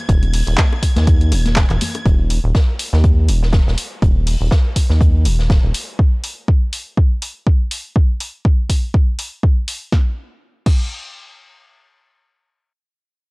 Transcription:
Already playing: G#6
0.09 D#1, kick, closed hi-hat, high bongo
0.23 closed hi-hat, high conga
0.33 open hi-hat
0.47 D#1, closed hi-hat, high bongo
0.58 kick, snare, clap, closed hi-hat, high conga
0.73 high bongo
0.83 kick, closed hi-hat, open hi-hat
0.96 D#2, snare, closed hi-hat, high conga
1.07 kick, closed hi-hat, high bongo
1.21 closed hi-hat
1.32 D#1, closed hi-hat, open hi-hat, high bongo
1.46 snare, closed hi-hat, high conga
1.56 kick, snare, clap, closed hi-hat
1.70 D#1, clap, closed hi-hat, high bongo, low conga
1.81 closed hi-hat, open hi-hat, high conga
1.95 closed hi-hat, high bongo
2.06 D#1, kick, closed hi-hat
2.30 closed hi-hat, open hi-hat
2.44 D#1
2.55 kick, snare, closed hi-hat
2.79 closed hi-hat, open hi-hat
2.93 D#2, snare
3.04 kick, closed hi-hat
3.28 D#1, closed hi-hat, open hi-hat
3.43 snare
3.53 kick, snare, closed hi-hat
3.67 D#1, snare
3.78 closed hi-hat, open hi-hat
4.02 D#1, kick, closed hi-hat
4.27 open hi-hat
4.41 D#1
4.51 kick, snare, closed hi-hat
4.76 kick, closed hi-hat, open hi-hat
4.90 D#2, snare
5.01 kick, closed hi-hat
5.25 D#1, closed hi-hat, open hi-hat
5.39 snare
5.50 kick, snare, closed hi-hat
5.64 D#1
5.74 closed hi-hat, open hi-hat
5.99 kick
6.24 open hi-hat
6.48 kick
6.73 open hi-hat
6.97 kick
7.22 open hi-hat
7.47 kick
7.71 open hi-hat
7.96 kick
8.20 open hi-hat
8.45 kick
8.70 kick, open hi-hat
8.94 kick
9.19 open hi-hat
9.43 kick
9.68 open hi-hat
9.92 kick, snare
10.66 kick, crash

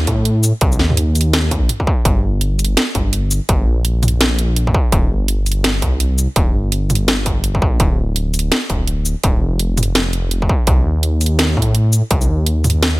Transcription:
0.07 A2, kick, closed hi-hat
0.25 closed hi-hat
0.43 shaker
0.61 C2, kick, closed hi-hat
0.72 shaker
0.79 D#2, snare
0.90 mid tom
0.97 closed hi-hat
1.15 closed hi-hat, shaker
1.21 closed hi-hat
1.33 snare, closed hi-hat
1.51 D#2, kick, closed hi-hat
1.62 A#1
1.69 closed hi-hat, mid tom
1.80 kick
1.87 kick
2.05 G1, kick, closed hi-hat
2.41 closed hi-hat
2.59 closed hi-hat, shaker
2.65 closed hi-hat
2.77 snare, closed hi-hat
2.95 G1, kick, closed hi-hat
3.13 closed hi-hat
3.31 shaker
3.49 G1, kick, closed hi-hat
3.67 A#1
3.85 closed hi-hat
4.03 closed hi-hat, mid tom, shaker
4.08 closed hi-hat
4.21 snare, closed hi-hat
4.39 closed hi-hat
4.56 closed hi-hat
4.67 kick
4.74 kick
4.92 D#1, kick, closed hi-hat
5.10 G1
5.28 closed hi-hat
5.46 closed hi-hat, shaker
5.52 closed hi-hat
5.64 snare, closed hi-hat
5.82 C2, kick, closed hi-hat
6.00 closed hi-hat
6.18 shaker
6.36 D#1, kick, closed hi-hat
6.54 G1
6.72 closed hi-hat
6.90 closed hi-hat, mid tom, shaker
6.95 closed hi-hat
7.08 snare, closed hi-hat
7.26 kick, closed hi-hat
7.44 closed hi-hat
7.55 kick
7.62 A#1, kick
7.80 D1, kick, closed hi-hat
8.16 closed hi-hat
8.34 closed hi-hat, shaker
8.39 closed hi-hat
8.52 snare, closed hi-hat
8.70 D1, kick, closed hi-hat
8.87 closed hi-hat
9.05 shaker
9.23 D1, kick, closed hi-hat
9.41 F1
9.59 closed hi-hat
9.77 closed hi-hat, mid tom, shaker
9.83 closed hi-hat
9.95 snare, closed hi-hat
10.13 closed hi-hat
10.31 closed hi-hat
10.42 kick
10.49 kick
10.67 C2, kick, closed hi-hat
10.85 D#2
11.03 closed hi-hat
11.21 closed hi-hat, shaker
11.26 closed hi-hat
11.39 snare, closed hi-hat
11.57 A2, kick
11.62 closed hi-hat
11.75 closed hi-hat
11.93 shaker
12.11 C2, kick, closed hi-hat
12.21 shaker
12.29 D#2
12.46 closed hi-hat
12.64 closed hi-hat, mid tom, shaker
12.70 closed hi-hat
12.83 snare, closed hi-hat

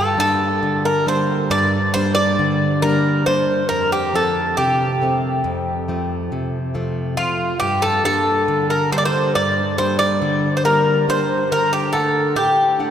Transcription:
Already playing: G2 A4
0.17 G3 A#3 D4 A4
0.63 D3
0.85 A#4
1.06 G3 A#3 D4 C5
1.50 G2 D5
1.94 G3 A#3 D4 C5
2.15 D5
2.39 D3
2.82 G3 A#3 D4 A#4
3.26 G3 A#3 D4 C5
3.69 F2 A#4
3.92 G4
4.13 F3 A3 C4 A4
4.57 C3 G4
5.01 F3 A3 C4
5.44 F2
5.88 F3 A3 C4
6.32 C3
6.75 F3 A3 C4
7.17 F3 A3 C4 F4
7.60 G2 G4
7.82 A4
8.04 G3 A#3 D4 A4
8.48 D3
8.70 A#4
8.92 G3 A#3 D4 C5
8.98 D5
9.05 C5
9.35 G2 D5
9.78 G3 A#3 D4 C5
9.99 D5
10.22 D3
10.57 C5
10.65 G3 A#3 D4 A#4
11.08 G3 A#3 D4 C5
11.52 D3 A#4
11.73 G4
11.93 A3 D4 A4 F#5
12.36 A2 G4
12.79 A3 D4 F#5

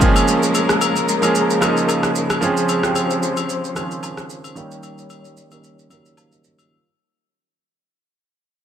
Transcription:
Already playing: G#3 A#4 D#5, downlifter
0.00 C#3 F3 G#3 A#3 C4 G#4 A#4, kick, shaker
0.08 C#4
0.16 high agogo, shaker
0.28 shaker
0.43 shaker
0.55 high agogo, shaker
0.69 cross-stick, shaker
0.81 high agogo, shaker
0.96 shaker
1.09 shaker
1.22 F3 G#3 A#3 C#4 G#4, high agogo, shaker
1.35 shaker
1.50 shaker
1.61 F3 G#3 A#3 C#4 D#4, cross-stick, high agogo, shaker
1.77 shaker
1.89 high agogo, low woodblock, shaker
2.03 cross-stick, shaker
2.16 shaker
2.30 cross-stick, high agogo, shaker
2.41 F3 G#3 C4 C#4 G#4 C5, shaker
2.57 shaker
2.69 high agogo, shaker
2.82 F3 G#3 C4 C#4 G4, cross-stick, shaker
2.92 G#4, high agogo
2.96 shaker
3.11 shaker
3.23 shaker
3.37 high agogo, shaker
3.49 shaker
3.65 shaker
3.75 D#3 G#3 C4 C#4 G#4, cross-stick, high agogo, shaker
3.81 F3
3.91 shaker
4.03 high agogo, low woodblock, shaker
4.17 cross-stick, shaker
4.30 shaker
4.44 high agogo, shaker
4.55 D#3 G3 A#3 C#4 D#4 G4 C#5, shaker
4.71 shaker
4.83 high agogo, shaker
4.98 shaker
5.10 high agogo, shaker
5.25 shaker
5.37 shaker
5.50 D#3 G3 A#3 C#4 A#4, high agogo, shaker
5.64 shaker
5.79 shaker
5.89 D#3 F#3 A#3 C#4 A#4, high agogo, shaker
5.96 G3
6.06 shaker
6.17 F5, high agogo, low woodblock, shaker
6.32 A#4 D#5, shaker
6.44 G4 C#5, shaker
6.59 F4, high agogo, shaker

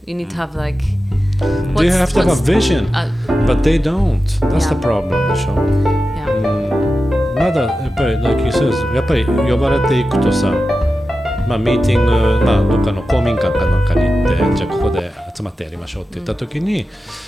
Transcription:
0.55 C2
0.84 G2
1.12 G1
1.41 D4 E4 G4 B4
1.50 B1
1.59 C2
1.69 F1
2.15 C4 E4 G4 A4
2.26 C2
2.54 C4 E4 G4 A4
2.84 A#1
3.29 A1 C4 D4 F4 G#4
3.41 F1
3.86 muted upright bass stroke
3.97 G1
4.42 C4 D4 F4 A4
4.54 D2
4.84 D5
4.99 muted upright bass stroke
5.11 C2 B4
5.29 A4
5.56 G2 D4 E4 G4 A4
5.68 G1
5.85 A4
6.13 muted upright bass stroke
6.25 G1 C5
6.44 D5
6.71 A#3 D4 E4 G4
6.82 C2
7.12 C5
7.28 muted upright bass stroke
7.37 F2 D#5 E5
7.57 F5
7.68 G5
7.85 F#2
7.97 C2 F5
8.25 A3 C4 E4 G4 E5
8.43 D#2
8.54 D2 A3 C4 E4 F4 C5
8.71 B4
9.11 C#2
9.27 G#3 B3 D#4 F4
9.38 C#5
9.67 C2 B4
9.84 A4
10.12 G3 B3 D4 E4 G4
10.25 G1 B4
10.52 C5
10.69 D5
10.81 D2
11.09 E5
11.25 F5
11.38 G1
11.66 F3 A3 B3 D4 D5
11.83 G2
11.95 C2 B4
12.12 A4
12.23 B4
12.41 G3 A3 D4 E4 C5
12.52 G1
12.69 G3 A3 D4 E4
12.81 D#2
13.10 D2 E5
13.26 D5
13.37 C5
13.55 D2 B4
13.66 G1
13.95 F3 A#3 B3 D#4 D#5
14.23 C2 B4
14.40 E3 G3 A3 D4 A4
14.52 E2
14.70 G4
14.80 D2 G4

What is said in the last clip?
You need to have like. they have to have a vision あ but they don't that's the Yeah. problem でしょ yeah. まだやっぱり like you says やっぱり呼ばれていくとさ まあミーティングまあどっかの公民館かなんかに行ってじゃあここで集まってやりましょうって言った時に、